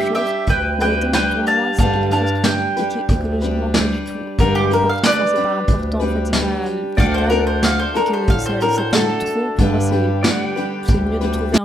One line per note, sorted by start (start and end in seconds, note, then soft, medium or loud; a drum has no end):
0.00 0.16 G3 medium
0.00 0.16 D4 medium
0.00 0.13 G4 medium
0.00 0.15 G4 medium
0.00 0.14 B4 medium
0.00 6.95 D5 medium
0.00 0.14 E5 medium
0.00 6.95 G5 medium
0.15 0.82 G3 soft
0.15 0.83 D4 soft
0.15 0.46 G4 medium
0.15 0.81 G4 medium
0.15 0.80 B4 medium
0.15 0.47 E5 medium
0.15 closed hi-hat medium
0.47 1.41 D2 medium
0.47 0.79 B4 medium
0.47 0.80 G5 medium
0.47 kick medium
0.47 closed hi-hat medium
0.80 1.12 G3 soft
0.80 1.14 D4 soft
0.80 1.14 G4 medium
0.80 1.11 B4 medium
0.80 1.14 B4 medium
0.80 1.13 G5 medium
0.80 closed hi-hat medium
1.13 1.79 G3 medium
1.13 1.80 D4 medium
1.13 1.80 G4 medium
1.13 1.44 B4 medium
1.13 1.46 G5 medium
1.13 snare loud
1.13 closed hi-hat medium
1.17 1.80 B4 medium
1.46 1.77 F5 medium
1.46 1.78 A5 medium
1.46 closed hi-hat medium
1.78 2.72 G2 medium
1.78 2.11 G2 medium
1.78 2.11 D3 medium
1.78 2.12 G3 medium
1.78 2.12 D4 medium
1.78 2.11 G4 medium
1.78 2.10 B4 medium
1.78 2.09 F5 medium
1.78 2.11 A5 medium
1.78 kick loud
1.78 closed hi-hat medium
2.11 2.42 G3 soft
2.11 2.43 D4 soft
2.11 2.44 G4 soft
2.11 2.44 B4 medium
2.11 2.42 F5 medium
2.11 2.43 A5 medium
2.11 closed hi-hat medium
2.43 2.76 G3 medium
2.43 2.76 D4 medium
2.43 2.76 G4 medium
2.43 2.75 B4 medium
2.43 3.70 G5 loud
2.43 snare loud
2.43 closed hi-hat medium
2.76 3.43 G3 soft
2.76 3.43 D4 soft
2.76 3.41 G4 medium
2.76 3.40 B4 medium
2.76 closed hi-hat medium
3.09 4.02 D2 medium
3.09 kick loud
3.09 closed hi-hat medium
3.41 3.73 G3 medium
3.41 3.74 D4 medium
3.41 3.74 G4 medium
3.41 3.74 B4 medium
3.41 closed hi-hat medium
3.74 4.39 G3 medium
3.74 4.41 D4 medium
3.74 4.40 G4 medium
3.74 4.40 B4 medium
3.74 snare loud
3.74 closed hi-hat medium
4.06 closed hi-hat medium
4.38 5.12 G2 medium
4.38 4.72 G2 medium
4.38 4.72 D3 medium
4.38 4.72 G3 medium
4.38 4.72 D4 medium
4.38 4.71 G4 medium
4.38 4.54 A#4 medium
4.38 4.70 B4 medium
4.38 kick loud
4.38 closed hi-hat medium
4.55 4.70 G4 medium
4.71 5.02 G3 soft
4.71 5.03 D4 soft
4.71 5.03 G4 soft
4.71 4.87 A#4 medium
4.71 5.04 B4 medium
4.71 closed hi-hat medium
4.89 5.04 F5 medium
5.03 5.36 G3 medium
5.03 5.36 D4 medium
5.03 5.35 G4 medium
5.03 6.31 B4 medium
5.03 5.34 B4 medium
5.03 6.31 D5 medium
5.03 snare loud
5.03 closed hi-hat medium
5.35 6.02 G3 soft
5.35 6.01 D4 medium
5.35 6.00 G4 soft
5.35 5.98 B4 soft
5.35 closed hi-hat medium
5.68 6.62 D2 medium
5.68 kick loud
5.68 closed hi-hat medium
6.00 6.32 G3 medium
6.00 6.32 D4 medium
6.00 6.33 G4 medium
6.00 6.33 B4 medium
6.00 closed hi-hat medium
6.33 6.97 G3 medium
6.33 6.97 D4 medium
6.33 6.98 G4 medium
6.33 6.98 B4 medium
6.33 snare loud
6.33 closed hi-hat medium
6.66 closed hi-hat medium
6.97 7.92 D2 medium
6.97 7.30 D3 medium
6.97 7.31 A3 medium
6.97 7.31 D4 medium
6.97 7.30 F#4 medium
6.97 7.28 A4 medium
6.97 9.56 D5 medium
6.97 7.14 F5 loud
6.97 7.18 G5 medium
6.97 kick loud
6.97 closed hi-hat medium
7.14 7.29 C5 medium
7.14 9.56 F#5 medium
7.29 7.62 D4 soft
7.29 7.64 F#4 soft
7.29 7.63 A4 medium
7.29 7.46 A#4 medium
7.29 closed hi-hat medium
7.47 7.62 C5 medium
7.62 7.96 A3 medium
7.62 7.96 D4 medium
7.62 7.94 F#4 medium
7.62 7.93 A4 medium
7.62 7.79 F5 loud
7.62 snare loud
7.62 closed hi-hat medium
7.79 7.95 C5 medium
7.94 8.63 D4 soft
7.94 8.60 F#4 medium
7.94 8.59 A4 medium
7.94 8.12 A#4 medium
7.94 closed hi-hat medium
8.13 8.28 C5 medium
8.27 9.22 A2 medium
8.27 8.45 F5 medium
8.27 kick loud
8.27 closed hi-hat medium
8.46 8.61 C5 medium
8.60 8.94 D4 soft
8.60 8.94 F#4 medium
8.60 8.93 A4 soft
8.60 8.77 A#4 medium
8.60 closed hi-hat medium
8.78 8.93 C5 medium
8.93 9.59 A3 medium
8.93 9.60 D4 medium
8.93 9.60 F#4 medium
8.93 9.57 A4 medium
8.93 snare loud
8.93 closed hi-hat medium
8.97 9.61 A4 medium
9.26 closed hi-hat medium
9.58 10.33 G2 loud
9.58 9.92 G2 medium
9.58 11.58 D3 medium
9.58 9.91 D3 medium
9.58 11.58 G3 medium
9.58 9.92 G3 medium
9.58 11.58 B3 medium
9.58 9.92 D4 medium
9.58 11.58 G4 medium
9.58 9.91 G4 medium
9.58 9.89 B4 medium
9.58 kick loud
9.58 closed hi-hat medium
9.91 10.22 G3 soft
9.91 10.23 D4 soft
9.91 10.24 G4 medium
9.91 10.24 B4 medium
9.91 closed hi-hat medium
10.23 10.56 G3 medium
10.23 10.57 D4 medium
10.23 10.56 G4 medium
10.23 10.55 B4 medium
10.23 11.58 D5 medium
10.23 10.45 F#5 medium
10.23 snare loud
10.23 closed hi-hat medium
10.45 11.58 G5 medium
10.56 11.22 G3 soft
10.56 11.22 D4 soft
10.56 11.20 G4 medium
10.56 11.20 B4 medium
10.56 closed hi-hat medium
10.88 11.58 D2 medium
10.88 kick loud
10.88 closed hi-hat medium
11.21 11.51 G3 soft
11.21 11.52 D4 medium
11.21 11.54 G4 medium
11.21 11.54 B4 medium
11.21 closed hi-hat medium
11.52 11.58 G3 medium
11.52 11.58 D4 medium
11.52 snare loud
11.52 closed hi-hat medium